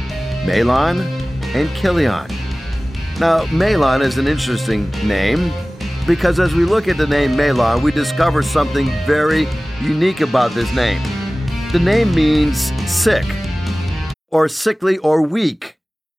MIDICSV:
0, 0, Header, 1, 7, 480
1, 0, Start_track
1, 0, Key_signature, -3, "minor"
1, 0, Tempo, 437637
1, 117, Time_signature, 4, 2, 24, 8
1, 15510, End_track
2, 0, Start_track
2, 0, Title_t, "Lead electric guitar"
2, 0, Program_c, 0, 29
2, 121, Note_on_c, 0, 75, 101
2, 491, Note_off_c, 0, 75, 0
2, 494, Note_on_c, 0, 72, 79
2, 819, Note_off_c, 0, 72, 0
2, 832, Note_on_c, 0, 72, 77
2, 1283, Note_off_c, 0, 72, 0
2, 1553, Note_on_c, 0, 70, 81
2, 1780, Note_off_c, 0, 70, 0
2, 1784, Note_on_c, 0, 72, 100
2, 2241, Note_off_c, 0, 72, 0
2, 3965, Note_on_c, 0, 75, 97
2, 4330, Note_off_c, 0, 75, 0
2, 4334, Note_on_c, 0, 72, 77
2, 4663, Note_off_c, 0, 72, 0
2, 4677, Note_on_c, 0, 72, 74
2, 5129, Note_off_c, 0, 72, 0
2, 5405, Note_on_c, 0, 70, 80
2, 5653, Note_on_c, 0, 72, 102
2, 5655, Note_off_c, 0, 70, 0
2, 6098, Note_off_c, 0, 72, 0
2, 7840, Note_on_c, 0, 75, 102
2, 8180, Note_off_c, 0, 75, 0
2, 8184, Note_on_c, 0, 72, 82
2, 8532, Note_off_c, 0, 72, 0
2, 8546, Note_on_c, 0, 72, 80
2, 8762, Note_off_c, 0, 72, 0
2, 8782, Note_on_c, 0, 75, 93
2, 9023, Note_off_c, 0, 75, 0
2, 9037, Note_on_c, 0, 72, 83
2, 9490, Note_off_c, 0, 72, 0
2, 9503, Note_on_c, 0, 72, 81
2, 9731, Note_off_c, 0, 72, 0
2, 9736, Note_on_c, 0, 75, 91
2, 9968, Note_off_c, 0, 75, 0
2, 9973, Note_on_c, 0, 72, 69
2, 10417, Note_off_c, 0, 72, 0
2, 15510, End_track
3, 0, Start_track
3, 0, Title_t, "Distorted electric guitar"
3, 0, Program_c, 1, 30
3, 117, Note_on_c, 1, 48, 96
3, 351, Note_off_c, 1, 48, 0
3, 365, Note_on_c, 1, 60, 91
3, 595, Note_off_c, 1, 60, 0
3, 610, Note_on_c, 1, 51, 89
3, 838, Note_off_c, 1, 51, 0
3, 851, Note_on_c, 1, 60, 95
3, 1320, Note_off_c, 1, 60, 0
3, 1346, Note_on_c, 1, 48, 68
3, 1526, Note_off_c, 1, 48, 0
3, 1573, Note_on_c, 1, 48, 90
3, 2042, Note_off_c, 1, 48, 0
3, 2048, Note_on_c, 1, 53, 94
3, 2279, Note_off_c, 1, 53, 0
3, 2537, Note_on_c, 1, 48, 96
3, 2764, Note_off_c, 1, 48, 0
3, 2783, Note_on_c, 1, 46, 86
3, 3007, Note_off_c, 1, 46, 0
3, 3022, Note_on_c, 1, 48, 66
3, 3206, Note_off_c, 1, 48, 0
3, 3250, Note_on_c, 1, 51, 95
3, 3482, Note_off_c, 1, 51, 0
3, 3738, Note_on_c, 1, 48, 88
3, 3956, Note_off_c, 1, 48, 0
3, 3970, Note_on_c, 1, 48, 88
3, 4202, Note_off_c, 1, 48, 0
3, 4219, Note_on_c, 1, 60, 84
3, 4446, Note_off_c, 1, 60, 0
3, 4461, Note_on_c, 1, 51, 92
3, 4688, Note_off_c, 1, 51, 0
3, 4693, Note_on_c, 1, 60, 91
3, 5164, Note_off_c, 1, 60, 0
3, 5177, Note_on_c, 1, 48, 68
3, 5365, Note_off_c, 1, 48, 0
3, 5420, Note_on_c, 1, 48, 88
3, 5883, Note_off_c, 1, 48, 0
3, 5888, Note_on_c, 1, 53, 92
3, 6122, Note_off_c, 1, 53, 0
3, 6375, Note_on_c, 1, 48, 92
3, 6606, Note_off_c, 1, 48, 0
3, 6620, Note_on_c, 1, 46, 94
3, 6848, Note_off_c, 1, 46, 0
3, 6863, Note_on_c, 1, 48, 65
3, 7049, Note_off_c, 1, 48, 0
3, 7085, Note_on_c, 1, 51, 97
3, 7315, Note_off_c, 1, 51, 0
3, 7557, Note_on_c, 1, 48, 98
3, 7796, Note_off_c, 1, 48, 0
3, 7808, Note_on_c, 1, 48, 94
3, 8042, Note_off_c, 1, 48, 0
3, 8042, Note_on_c, 1, 60, 94
3, 8279, Note_off_c, 1, 60, 0
3, 8286, Note_on_c, 1, 51, 92
3, 8521, Note_off_c, 1, 51, 0
3, 8526, Note_on_c, 1, 60, 92
3, 9001, Note_off_c, 1, 60, 0
3, 9013, Note_on_c, 1, 48, 69
3, 9203, Note_off_c, 1, 48, 0
3, 9243, Note_on_c, 1, 48, 96
3, 9719, Note_off_c, 1, 48, 0
3, 9730, Note_on_c, 1, 53, 94
3, 9963, Note_off_c, 1, 53, 0
3, 10198, Note_on_c, 1, 48, 92
3, 10431, Note_off_c, 1, 48, 0
3, 10435, Note_on_c, 1, 46, 93
3, 10674, Note_off_c, 1, 46, 0
3, 10686, Note_on_c, 1, 51, 97
3, 11152, Note_off_c, 1, 51, 0
3, 11156, Note_on_c, 1, 53, 90
3, 11633, Note_off_c, 1, 53, 0
3, 11648, Note_on_c, 1, 48, 96
3, 12119, Note_off_c, 1, 48, 0
3, 12133, Note_on_c, 1, 55, 101
3, 12361, Note_off_c, 1, 55, 0
3, 12373, Note_on_c, 1, 48, 73
3, 12560, Note_off_c, 1, 48, 0
3, 12620, Note_on_c, 1, 58, 108
3, 12844, Note_off_c, 1, 58, 0
3, 12847, Note_on_c, 1, 48, 102
3, 13315, Note_on_c, 1, 58, 102
3, 13316, Note_off_c, 1, 48, 0
3, 13550, Note_off_c, 1, 58, 0
3, 13559, Note_on_c, 1, 48, 107
3, 14031, Note_off_c, 1, 48, 0
3, 14036, Note_on_c, 1, 53, 100
3, 14269, Note_off_c, 1, 53, 0
3, 14284, Note_on_c, 1, 48, 72
3, 14473, Note_off_c, 1, 48, 0
3, 14512, Note_on_c, 1, 55, 108
3, 14747, Note_off_c, 1, 55, 0
3, 14768, Note_on_c, 1, 53, 106
3, 15234, Note_off_c, 1, 53, 0
3, 15250, Note_on_c, 1, 51, 104
3, 15475, Note_off_c, 1, 51, 0
3, 15510, End_track
4, 0, Start_track
4, 0, Title_t, "Picked electric bass"
4, 0, Program_c, 2, 34
4, 102, Note_on_c, 2, 36, 82
4, 333, Note_off_c, 2, 36, 0
4, 345, Note_on_c, 2, 48, 89
4, 575, Note_off_c, 2, 48, 0
4, 588, Note_on_c, 2, 39, 94
4, 817, Note_off_c, 2, 39, 0
4, 828, Note_on_c, 2, 48, 82
4, 1281, Note_off_c, 2, 48, 0
4, 1311, Note_on_c, 2, 36, 69
4, 1539, Note_off_c, 2, 36, 0
4, 1547, Note_on_c, 2, 36, 82
4, 2002, Note_off_c, 2, 36, 0
4, 2040, Note_on_c, 2, 41, 87
4, 2265, Note_off_c, 2, 41, 0
4, 2510, Note_on_c, 2, 36, 84
4, 2741, Note_off_c, 2, 36, 0
4, 2755, Note_on_c, 2, 34, 78
4, 2983, Note_off_c, 2, 34, 0
4, 2999, Note_on_c, 2, 36, 71
4, 3226, Note_off_c, 2, 36, 0
4, 3230, Note_on_c, 2, 39, 83
4, 3461, Note_off_c, 2, 39, 0
4, 3710, Note_on_c, 2, 36, 88
4, 3942, Note_off_c, 2, 36, 0
4, 3955, Note_on_c, 2, 36, 84
4, 4184, Note_off_c, 2, 36, 0
4, 4193, Note_on_c, 2, 48, 82
4, 4423, Note_off_c, 2, 48, 0
4, 4453, Note_on_c, 2, 39, 82
4, 4674, Note_off_c, 2, 39, 0
4, 4680, Note_on_c, 2, 48, 80
4, 5131, Note_off_c, 2, 48, 0
4, 5161, Note_on_c, 2, 36, 74
4, 5388, Note_off_c, 2, 36, 0
4, 5409, Note_on_c, 2, 36, 89
4, 5856, Note_off_c, 2, 36, 0
4, 5880, Note_on_c, 2, 41, 86
4, 6108, Note_off_c, 2, 41, 0
4, 6372, Note_on_c, 2, 36, 87
4, 6594, Note_off_c, 2, 36, 0
4, 6604, Note_on_c, 2, 34, 81
4, 6830, Note_off_c, 2, 34, 0
4, 6840, Note_on_c, 2, 36, 78
4, 7068, Note_off_c, 2, 36, 0
4, 7074, Note_on_c, 2, 39, 90
4, 7305, Note_off_c, 2, 39, 0
4, 7565, Note_on_c, 2, 36, 87
4, 7791, Note_off_c, 2, 36, 0
4, 7804, Note_on_c, 2, 36, 89
4, 8030, Note_off_c, 2, 36, 0
4, 8043, Note_on_c, 2, 48, 91
4, 8270, Note_off_c, 2, 48, 0
4, 8298, Note_on_c, 2, 39, 86
4, 8517, Note_off_c, 2, 39, 0
4, 8523, Note_on_c, 2, 48, 77
4, 8973, Note_off_c, 2, 48, 0
4, 8999, Note_on_c, 2, 36, 75
4, 9227, Note_off_c, 2, 36, 0
4, 9246, Note_on_c, 2, 36, 83
4, 9694, Note_off_c, 2, 36, 0
4, 9722, Note_on_c, 2, 41, 84
4, 9948, Note_off_c, 2, 41, 0
4, 10210, Note_on_c, 2, 36, 86
4, 10432, Note_off_c, 2, 36, 0
4, 10439, Note_on_c, 2, 34, 81
4, 10666, Note_off_c, 2, 34, 0
4, 11635, Note_on_c, 2, 36, 95
4, 12086, Note_off_c, 2, 36, 0
4, 12122, Note_on_c, 2, 43, 94
4, 12346, Note_off_c, 2, 43, 0
4, 12369, Note_on_c, 2, 36, 77
4, 12579, Note_off_c, 2, 36, 0
4, 12585, Note_on_c, 2, 46, 92
4, 12816, Note_off_c, 2, 46, 0
4, 12835, Note_on_c, 2, 36, 90
4, 13284, Note_off_c, 2, 36, 0
4, 13314, Note_on_c, 2, 46, 92
4, 13533, Note_off_c, 2, 46, 0
4, 13540, Note_on_c, 2, 36, 96
4, 13994, Note_off_c, 2, 36, 0
4, 14038, Note_on_c, 2, 41, 98
4, 14261, Note_off_c, 2, 41, 0
4, 14274, Note_on_c, 2, 36, 74
4, 14498, Note_off_c, 2, 36, 0
4, 14504, Note_on_c, 2, 43, 98
4, 14733, Note_off_c, 2, 43, 0
4, 14741, Note_on_c, 2, 41, 98
4, 15194, Note_off_c, 2, 41, 0
4, 15226, Note_on_c, 2, 39, 99
4, 15453, Note_off_c, 2, 39, 0
4, 15468, Note_on_c, 2, 36, 99
4, 15510, Note_off_c, 2, 36, 0
4, 15510, End_track
5, 0, Start_track
5, 0, Title_t, "Muted distorted electric guitar strokes"
5, 2302, Note_on_c, 9, 29, 51
5, 2412, Note_off_c, 9, 29, 0
5, 3498, Note_on_c, 9, 29, 51
5, 3608, Note_off_c, 9, 29, 0
5, 6139, Note_on_c, 9, 29, 54
5, 6249, Note_off_c, 9, 29, 0
5, 7319, Note_on_c, 9, 29, 51
5, 7429, Note_off_c, 9, 29, 0
5, 9974, Note_on_c, 9, 29, 50
5, 10084, Note_off_c, 9, 29, 0
5, 15510, End_track
6, 0, Start_track
6, 0, Title_t, "Muted picked electric bass strokes"
6, 2270, Note_on_c, 9, 29, 38
6, 2380, Note_off_c, 9, 29, 0
6, 3481, Note_on_c, 9, 29, 33
6, 3591, Note_off_c, 9, 29, 0
6, 6134, Note_on_c, 9, 29, 37
6, 6244, Note_off_c, 9, 29, 0
6, 7333, Note_on_c, 9, 29, 36
6, 7442, Note_off_c, 9, 29, 0
6, 9981, Note_on_c, 9, 29, 39
6, 10091, Note_off_c, 9, 29, 0
6, 15510, End_track
7, 0, Start_track
7, 0, Title_t, "Drums"
7, 105, Note_on_c, 9, 36, 92
7, 112, Note_on_c, 9, 46, 69
7, 215, Note_off_c, 9, 36, 0
7, 222, Note_off_c, 9, 46, 0
7, 349, Note_on_c, 9, 36, 89
7, 352, Note_on_c, 9, 46, 48
7, 458, Note_off_c, 9, 36, 0
7, 461, Note_off_c, 9, 46, 0
7, 580, Note_on_c, 9, 46, 66
7, 584, Note_on_c, 9, 38, 104
7, 690, Note_off_c, 9, 46, 0
7, 694, Note_off_c, 9, 38, 0
7, 830, Note_on_c, 9, 36, 94
7, 835, Note_on_c, 9, 46, 50
7, 939, Note_off_c, 9, 36, 0
7, 945, Note_off_c, 9, 46, 0
7, 1069, Note_on_c, 9, 46, 62
7, 1178, Note_off_c, 9, 46, 0
7, 1314, Note_on_c, 9, 36, 89
7, 1322, Note_on_c, 9, 46, 49
7, 1424, Note_off_c, 9, 36, 0
7, 1431, Note_off_c, 9, 46, 0
7, 1563, Note_on_c, 9, 46, 68
7, 1567, Note_on_c, 9, 38, 102
7, 1673, Note_off_c, 9, 46, 0
7, 1677, Note_off_c, 9, 38, 0
7, 1805, Note_on_c, 9, 46, 52
7, 1914, Note_off_c, 9, 46, 0
7, 2038, Note_on_c, 9, 36, 96
7, 2040, Note_on_c, 9, 46, 69
7, 2147, Note_off_c, 9, 36, 0
7, 2149, Note_off_c, 9, 46, 0
7, 2284, Note_on_c, 9, 46, 49
7, 2393, Note_off_c, 9, 46, 0
7, 2514, Note_on_c, 9, 46, 70
7, 2518, Note_on_c, 9, 38, 101
7, 2624, Note_off_c, 9, 46, 0
7, 2628, Note_off_c, 9, 38, 0
7, 2757, Note_on_c, 9, 36, 98
7, 2761, Note_on_c, 9, 46, 55
7, 2867, Note_off_c, 9, 36, 0
7, 2871, Note_off_c, 9, 46, 0
7, 2994, Note_on_c, 9, 36, 80
7, 2997, Note_on_c, 9, 46, 70
7, 3104, Note_off_c, 9, 36, 0
7, 3107, Note_off_c, 9, 46, 0
7, 3232, Note_on_c, 9, 46, 53
7, 3233, Note_on_c, 9, 36, 93
7, 3342, Note_off_c, 9, 46, 0
7, 3343, Note_off_c, 9, 36, 0
7, 3464, Note_on_c, 9, 46, 72
7, 3468, Note_on_c, 9, 38, 107
7, 3573, Note_off_c, 9, 46, 0
7, 3578, Note_off_c, 9, 38, 0
7, 3708, Note_on_c, 9, 46, 51
7, 3713, Note_on_c, 9, 36, 94
7, 3818, Note_off_c, 9, 46, 0
7, 3823, Note_off_c, 9, 36, 0
7, 3950, Note_on_c, 9, 46, 69
7, 3954, Note_on_c, 9, 36, 96
7, 4060, Note_off_c, 9, 46, 0
7, 4064, Note_off_c, 9, 36, 0
7, 4198, Note_on_c, 9, 36, 92
7, 4204, Note_on_c, 9, 46, 47
7, 4308, Note_off_c, 9, 36, 0
7, 4314, Note_off_c, 9, 46, 0
7, 4431, Note_on_c, 9, 46, 67
7, 4435, Note_on_c, 9, 38, 102
7, 4540, Note_off_c, 9, 46, 0
7, 4545, Note_off_c, 9, 38, 0
7, 4680, Note_on_c, 9, 36, 101
7, 4682, Note_on_c, 9, 46, 48
7, 4790, Note_off_c, 9, 36, 0
7, 4791, Note_off_c, 9, 46, 0
7, 4935, Note_on_c, 9, 46, 62
7, 5045, Note_off_c, 9, 46, 0
7, 5164, Note_on_c, 9, 36, 85
7, 5174, Note_on_c, 9, 46, 48
7, 5274, Note_off_c, 9, 36, 0
7, 5284, Note_off_c, 9, 46, 0
7, 5413, Note_on_c, 9, 46, 68
7, 5417, Note_on_c, 9, 38, 105
7, 5523, Note_off_c, 9, 46, 0
7, 5527, Note_off_c, 9, 38, 0
7, 5651, Note_on_c, 9, 46, 47
7, 5761, Note_off_c, 9, 46, 0
7, 5883, Note_on_c, 9, 36, 96
7, 5884, Note_on_c, 9, 46, 68
7, 5993, Note_off_c, 9, 36, 0
7, 5993, Note_off_c, 9, 46, 0
7, 6124, Note_on_c, 9, 46, 48
7, 6234, Note_off_c, 9, 46, 0
7, 6367, Note_on_c, 9, 46, 71
7, 6371, Note_on_c, 9, 38, 102
7, 6476, Note_off_c, 9, 46, 0
7, 6481, Note_off_c, 9, 38, 0
7, 6604, Note_on_c, 9, 36, 97
7, 6610, Note_on_c, 9, 46, 51
7, 6714, Note_off_c, 9, 36, 0
7, 6720, Note_off_c, 9, 46, 0
7, 6843, Note_on_c, 9, 36, 81
7, 6846, Note_on_c, 9, 46, 72
7, 6952, Note_off_c, 9, 36, 0
7, 6956, Note_off_c, 9, 46, 0
7, 7081, Note_on_c, 9, 36, 96
7, 7089, Note_on_c, 9, 46, 55
7, 7191, Note_off_c, 9, 36, 0
7, 7199, Note_off_c, 9, 46, 0
7, 7322, Note_on_c, 9, 46, 73
7, 7327, Note_on_c, 9, 38, 106
7, 7432, Note_off_c, 9, 46, 0
7, 7437, Note_off_c, 9, 38, 0
7, 7565, Note_on_c, 9, 36, 94
7, 7576, Note_on_c, 9, 46, 53
7, 7675, Note_off_c, 9, 36, 0
7, 7686, Note_off_c, 9, 46, 0
7, 7806, Note_on_c, 9, 36, 97
7, 7817, Note_on_c, 9, 46, 75
7, 7916, Note_off_c, 9, 36, 0
7, 7926, Note_off_c, 9, 46, 0
7, 8044, Note_on_c, 9, 36, 97
7, 8050, Note_on_c, 9, 46, 49
7, 8154, Note_off_c, 9, 36, 0
7, 8160, Note_off_c, 9, 46, 0
7, 8286, Note_on_c, 9, 46, 66
7, 8291, Note_on_c, 9, 38, 103
7, 8396, Note_off_c, 9, 46, 0
7, 8400, Note_off_c, 9, 38, 0
7, 8522, Note_on_c, 9, 36, 102
7, 8525, Note_on_c, 9, 46, 48
7, 8632, Note_off_c, 9, 36, 0
7, 8635, Note_off_c, 9, 46, 0
7, 8763, Note_on_c, 9, 46, 66
7, 8873, Note_off_c, 9, 46, 0
7, 8996, Note_on_c, 9, 46, 51
7, 8999, Note_on_c, 9, 36, 84
7, 9106, Note_off_c, 9, 46, 0
7, 9109, Note_off_c, 9, 36, 0
7, 9234, Note_on_c, 9, 46, 68
7, 9238, Note_on_c, 9, 38, 109
7, 9343, Note_off_c, 9, 46, 0
7, 9348, Note_off_c, 9, 38, 0
7, 9477, Note_on_c, 9, 46, 46
7, 9587, Note_off_c, 9, 46, 0
7, 9722, Note_on_c, 9, 36, 103
7, 9727, Note_on_c, 9, 46, 67
7, 9832, Note_off_c, 9, 36, 0
7, 9836, Note_off_c, 9, 46, 0
7, 9964, Note_on_c, 9, 46, 49
7, 10074, Note_off_c, 9, 46, 0
7, 10206, Note_on_c, 9, 46, 69
7, 10210, Note_on_c, 9, 38, 101
7, 10316, Note_off_c, 9, 46, 0
7, 10320, Note_off_c, 9, 38, 0
7, 10441, Note_on_c, 9, 36, 96
7, 10442, Note_on_c, 9, 46, 50
7, 10551, Note_off_c, 9, 36, 0
7, 10551, Note_off_c, 9, 46, 0
7, 11169, Note_on_c, 9, 38, 53
7, 11279, Note_off_c, 9, 38, 0
7, 11397, Note_on_c, 9, 38, 78
7, 11506, Note_off_c, 9, 38, 0
7, 11517, Note_on_c, 9, 38, 78
7, 11627, Note_off_c, 9, 38, 0
7, 11639, Note_on_c, 9, 36, 103
7, 11639, Note_on_c, 9, 49, 115
7, 11749, Note_off_c, 9, 36, 0
7, 11749, Note_off_c, 9, 49, 0
7, 12114, Note_on_c, 9, 46, 57
7, 12118, Note_on_c, 9, 38, 116
7, 12223, Note_off_c, 9, 46, 0
7, 12228, Note_off_c, 9, 38, 0
7, 12592, Note_on_c, 9, 36, 102
7, 12592, Note_on_c, 9, 46, 59
7, 12702, Note_off_c, 9, 36, 0
7, 12702, Note_off_c, 9, 46, 0
7, 12832, Note_on_c, 9, 36, 106
7, 12942, Note_off_c, 9, 36, 0
7, 13075, Note_on_c, 9, 46, 57
7, 13080, Note_on_c, 9, 38, 119
7, 13185, Note_off_c, 9, 46, 0
7, 13190, Note_off_c, 9, 38, 0
7, 13310, Note_on_c, 9, 36, 102
7, 13420, Note_off_c, 9, 36, 0
7, 13547, Note_on_c, 9, 36, 105
7, 13547, Note_on_c, 9, 46, 63
7, 13657, Note_off_c, 9, 36, 0
7, 13657, Note_off_c, 9, 46, 0
7, 14019, Note_on_c, 9, 46, 58
7, 14023, Note_on_c, 9, 38, 109
7, 14129, Note_off_c, 9, 46, 0
7, 14133, Note_off_c, 9, 38, 0
7, 14505, Note_on_c, 9, 46, 61
7, 14506, Note_on_c, 9, 36, 101
7, 14615, Note_off_c, 9, 46, 0
7, 14616, Note_off_c, 9, 36, 0
7, 14745, Note_on_c, 9, 36, 110
7, 14855, Note_off_c, 9, 36, 0
7, 14986, Note_on_c, 9, 46, 63
7, 14990, Note_on_c, 9, 38, 110
7, 15095, Note_off_c, 9, 46, 0
7, 15100, Note_off_c, 9, 38, 0
7, 15227, Note_on_c, 9, 36, 102
7, 15337, Note_off_c, 9, 36, 0
7, 15463, Note_on_c, 9, 49, 98
7, 15468, Note_on_c, 9, 36, 108
7, 15510, Note_off_c, 9, 36, 0
7, 15510, Note_off_c, 9, 49, 0
7, 15510, End_track
0, 0, End_of_file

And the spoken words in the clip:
Mahlon and Chilion. Now, Mahlon is an interesting name because as we look at the name Mahlon, we discover something very unique about this name. The name means sick or sickly or weak.